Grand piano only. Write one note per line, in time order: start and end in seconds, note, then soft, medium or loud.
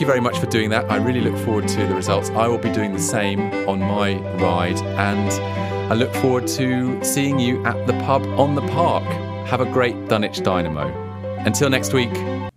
0.03 0.21 A4 medium
0.32 0.50 G5 medium
0.47 0.65 G4 medium
0.75 0.94 A4 medium
0.90 1.08 E5 medium
1.18 1.37 G4 medium
1.33 1.52 C5 medium
1.63 1.81 G5 medium
1.77 1.96 A4 loud
2.07 2.25 G5 medium
2.21 2.40 G4 medium
2.50 2.69 A4 medium
2.64 2.83 E5 medium
2.94 3.12 G4 medium
3.09 3.27 C5 medium
3.38 3.56 G5 medium
3.52 3.71 B4 loud
3.81 4.00 G5 medium
3.96 4.15 G4 medium
4.26 4.44 B4 medium
4.41 4.59 F#5 medium
4.70 4.88 G4 medium
4.85 5.02 D5 medium
5.14 5.31 G5 medium
5.28 5.46 B4 medium
5.57 5.75 G5 medium
5.71 5.89 G4 medium
6.00 6.19 B4 medium
6.15 6.33 F#5 medium
6.43 6.62 G4 medium
6.58 6.76 D5 medium
6.87 7.06 G5 medium
7.02 7.20 C5 medium
7.31 7.50 G5 medium
7.45 7.64 G4 medium
7.75 7.93 C5 medium
7.89 8.08 F#5 medium
8.18 8.37 G4 medium
8.32 8.51 D5 medium
8.61 8.80 G5 medium
8.75 8.95 C5 medium
9.05 9.24 G5 medium
9.19 9.38 G4 medium
9.49 9.68 C5 medium
9.64 9.82 F#5 medium
9.93 10.11 G4 medium
10.08 10.26 D5 medium
10.37 10.55 G5 medium
10.51 10.70 C5 medium
10.81 10.99 A5 medium
10.95 11.13 A4 medium
11.24 11.42 C5 medium
11.37 11.57 F#5 medium
11.67 11.86 A4 medium
11.82 12.01 D5 medium
12.10 12.30 A5 medium
12.26 12.44 C5 medium